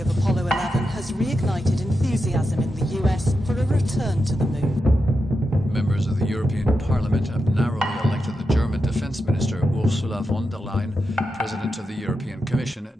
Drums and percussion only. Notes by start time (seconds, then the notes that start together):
0.05 taiko low-mid, taiko mid, taiko high
0.17 taiko low-mid, taiko mid, taiko high
0.28 taiko low-mid, taiko mid, taiko high
0.51 taiko rim, taiko high
0.63 taiko high
0.74 taiko low-mid, taiko mid, taiko high
0.98 taiko high
1.09 taiko high
1.21 taiko low-mid, taiko mid, taiko high
1.33 taiko low-mid, taiko mid
1.43 taiko low-mid, taiko mid, taiko high
1.56 taiko high
1.66 taiko low-mid, taiko mid, taiko high
1.90 taiko low-mid, taiko mid, taiko high
2.00 taiko low-mid, taiko mid, taiko high
2.12 taiko low-mid, taiko mid, taiko high
2.23 taiko low-mid, taiko mid
2.34 taiko low-mid, taiko mid, taiko high
2.48 taiko high
2.57 taiko low-mid, taiko mid, taiko high
2.81 taiko low-mid, taiko mid, taiko high
2.93 taiko high
3.04 taiko, taiko low-mid, taiko mid, taiko high
3.27 taiko low-mid, taiko mid, taiko high
3.39 taiko high
3.49 taiko low-mid, taiko mid, taiko high
3.60 taiko low-mid, taiko mid
3.70 taiko low-mid, taiko mid, taiko high
3.85 taiko high
3.94 taiko low-mid, taiko mid, taiko high
4.06 taiko low-mid, taiko mid
4.17 taiko low-mid, taiko mid, taiko high
4.29 taiko low-mid, taiko mid, taiko high
4.40 taiko low-mid, taiko mid, taiko high
4.62 taiko low-mid, taiko mid, taiko high
4.76 taiko high
4.85 taiko, taiko low-mid, taiko mid, taiko high
5.08 taiko low-mid, taiko mid, taiko high
5.21 taiko high
5.31 taiko low-mid, taiko mid, taiko high
5.42 taiko low-mid, taiko mid
5.53 taiko low-mid, taiko mid, taiko high
5.66 taiko high
5.76 taiko low-mid, taiko mid, taiko high
5.88 taiko low-mid, taiko mid
5.98 taiko low-mid, taiko mid, taiko high
6.09 taiko low-mid, taiko mid, taiko high
6.21 taiko low-mid, taiko mid, taiko high
6.44 taiko low-mid, taiko mid, taiko high
6.57 taiko high
6.66 taiko, taiko low-mid, taiko mid, taiko high
6.89 taiko low-mid, taiko mid, taiko high
7.03 taiko high
7.12 taiko low-mid, taiko mid, taiko high
7.36 taiko low-mid, taiko mid, taiko high
7.47 taiko low-mid, taiko mid, taiko high
7.59 taiko low-mid, taiko mid, taiko high
7.81 taiko rim, taiko high
7.94 taiko high
8.04 taiko low-mid, taiko mid, taiko high
8.28 taiko high
8.39 taiko high
8.50 taiko, taiko low-mid, taiko mid, taiko high
8.74 taiko high
8.84 taiko low-mid, taiko mid, taiko high
8.96 taiko high
9.19 taiko high
9.28 taiko low-mid, taiko mid, taiko high
9.39 taiko low-mid, taiko mid, taiko high
9.62 taiko low-mid, taiko mid, taiko high
9.76 taiko high
9.84 taiko low-mid, taiko mid, taiko high
10.09 taiko high
10.20 taiko high
10.29 taiko low-mid, taiko high
10.64 taiko low-mid, taiko high
10.74 taiko low-mid, taiko high
10.97 taiko low-mid, taiko high
11.09 taiko high
11.18 taiko rim, taiko high
11.40 taiko rim
11.53 taiko high
11.64 taiko high
11.97 taiko high
12.08 taiko mid, taiko high
12.42 taiko mid, taiko high
12.53 taiko mid, taiko high